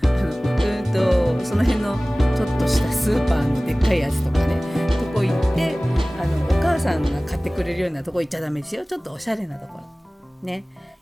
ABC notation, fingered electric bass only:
X:1
M:4/4
L:1/16
Q:1/4=111
K:Bm
V:1 name="Fingered electric bass" clef=bass
B,,,2 z B,, z2 A,,2 z B,, z F,, z2 A,,,2 | B,,,2 B,,,2 A,,,2 B,,,2 z A,,, z A,,, B,,,2 D,,2 | E,,2 z E, z2 B,,2 z E, z B,, z2 D,,2 | E,,2 E,,2 D,,2 E,,2 z D,, z D,, E,,2 D,,2 |]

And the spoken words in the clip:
あのうんとその辺のちょっとしたスーパーのでっかいやつとかねとこ行ってあのお母さんが買ってくれるようなとこ行っちゃダメですよちょっとおしゃれなところね